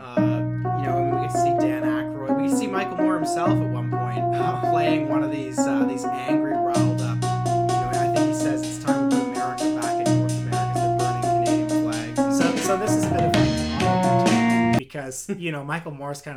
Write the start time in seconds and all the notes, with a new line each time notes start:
0.17 B1 D#4
0.65 F#4
0.87 F4
1.11 F#4
1.35 F4
1.58 D#4
1.82 D#4
2.29 C#4
2.52 B3
2.75 F#4
2.98 D#4
3.22 F4
3.46 B1 D#4
3.92 F#4
4.17 F4
4.40 F#4
4.63 F4
4.87 D#4
5.10 D#4
5.58 C#4
5.80 B3
6.04 F#4
6.28 D#4
6.51 F4
6.74 B1 D#4, closed hi-hat
6.98 closed hi-hat
7.22 F#4, closed hi-hat
7.45 F4, closed hi-hat
7.69 F#4, closed hi-hat
7.93 F4, closed hi-hat
8.16 D#4, closed hi-hat
8.40 D#4, closed hi-hat
8.63 closed hi-hat
8.87 C#4, closed hi-hat
9.11 B3, closed hi-hat
9.35 F#4, closed hi-hat
9.58 D#4, closed hi-hat
9.82 F4, closed hi-hat
10.06 B1 D#4, closed hi-hat
10.29 closed hi-hat
10.52 F#4, closed hi-hat
10.75 F4, closed hi-hat
10.99 F#4, closed hi-hat
11.22 F4, closed hi-hat
11.46 D#4, closed hi-hat
11.69 D#4, closed hi-hat
11.92 closed hi-hat
12.16 C#4, closed hi-hat
12.40 B3, snare
12.55 snare
12.64 F#4
12.87 D#4, mid tom
13.03 mid tom
13.11 F4
13.19 floor tom
13.34 B1 D#4, kick, crash
13.46 D#2
13.57 closed hi-hat
13.80 A#1 F#3 F#4, kick, closed hi-hat
14.03 B1 F4, closed hi-hat
14.26 A#1 A#3 F#4, snare, closed hi-hat
14.50 F4, closed hi-hat
14.63 B2
14.73 D#4, kick, closed hi-hat